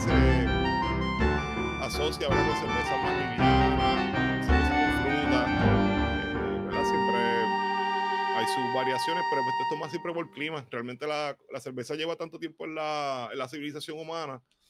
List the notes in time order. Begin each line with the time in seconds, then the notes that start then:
0.01 A#1 B1
0.06 B1 C2 C3 E3 G3 C4 G5
0.10 G4
0.28 A5
0.45 G1 G2 E3 G3 C4 G4 G5
0.65 A#5
0.81 C2 C3 E3 G3 C4 G4 C6
1.01 C6
1.19 D2 D3 F#3 A3 F#4 A5
1.37 D6
1.55 A1 A2 D3 F#3 A3 F#4
1.91 D2 D3 F#3 A3 F#4
2.29 A1 A2 D3 F#3 A3 F#4 A4 D6
2.48 A4 C6
2.65 D2 D3 F#3 A3 F#4 A4 D6
2.86 G4 A#5
3.02 A1 A2 D3 F#3 A3 F#4 A5
3.38 C2 C3 D#3 G3 C4 G4 C6
3.60 G4 A#5
3.75 G1 G2 D#3 G3 C4 G4 C6
3.79 G4
3.96 F#4 A5
4.12 C2 C3 D#3 G3 C4 D#4 G4 G5
4.48 D2 D3 A3 C4 F#4 A5
4.69 D4 F#5
4.85 A1 A2 D3 A3 C4 F#4
5.06 D#4 G5
5.22 D2 D3 A3 C4 D4 F#4 F#5
5.43 E1 E2 D4 G5
5.51 F1 F#1 F2
5.57 G1 F#2 D3 G3
5.61 G1 G2 A#3 G4
5.96 D2 D3 G3 A#3 G4
6.33 G1 G2 D3 G3 A#3 G4
6.71 G1 G2 A#3 D4 G4 A#5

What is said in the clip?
Se, asocia, ¿verdad? Con cervezas más livianas, con cervezas con fruta, eh, ¿verdad? Siempre hay sus variaciones, pero esto es más siempre por clima. Realmente la, la cerveza lleva tanto tiempo en la, en la, civilización humana